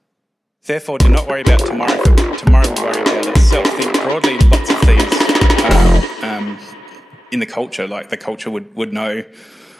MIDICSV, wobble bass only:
0, 0, Header, 1, 2, 480
1, 0, Start_track
1, 0, Key_signature, -4, "minor"
1, 0, Tempo, 588235
1, 818, Time_signature, 4, 2, 24, 8
1, 6725, End_track
2, 0, Start_track
2, 0, Title_t, "Wobble bass"
2, 0, Program_c, 0, 39
2, 818, Note_on_c, 0, 29, 100
2, 935, Note_off_c, 0, 29, 0
2, 1197, Note_on_c, 0, 27, 94
2, 1282, Note_off_c, 0, 27, 0
2, 1297, Note_on_c, 0, 29, 95
2, 1414, Note_off_c, 0, 29, 0
2, 1437, Note_on_c, 0, 29, 93
2, 1895, Note_off_c, 0, 29, 0
2, 2157, Note_on_c, 0, 32, 93
2, 2722, Note_off_c, 0, 32, 0
2, 2877, Note_on_c, 0, 43, 97
2, 2962, Note_off_c, 0, 43, 0
2, 2977, Note_on_c, 0, 31, 94
2, 3094, Note_off_c, 0, 31, 0
2, 3117, Note_on_c, 0, 31, 96
2, 3202, Note_off_c, 0, 31, 0
2, 3218, Note_on_c, 0, 31, 97
2, 3335, Note_off_c, 0, 31, 0
2, 3836, Note_on_c, 0, 31, 91
2, 4294, Note_off_c, 0, 31, 0
2, 4317, Note_on_c, 0, 43, 98
2, 4642, Note_off_c, 0, 43, 0
2, 4659, Note_on_c, 0, 29, 103
2, 4882, Note_off_c, 0, 29, 0
2, 6725, End_track
0, 0, End_of_file